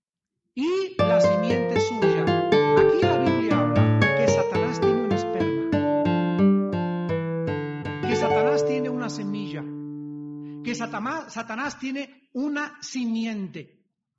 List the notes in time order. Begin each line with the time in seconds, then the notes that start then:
0.99 F3 D5
1.24 C5
1.50 A#4
1.76 A4
2.02 E3 G4
2.27 F4
2.52 D3 A4
2.77 G4
3.02 C3 F4
3.26 E4
3.51 A#2 D4
3.76 A2
4.02 C#3 C#5
4.28 A#4
4.54 E3 A4
4.82 G4
5.11 A3 F4
5.40 E4
5.72 D3 D4
6.05 F3
6.38 G3
6.73 F3
7.09 E3
7.47 D3
7.85 D3
8.03 F#4
8.11 A4
8.21 D5
8.30 F#5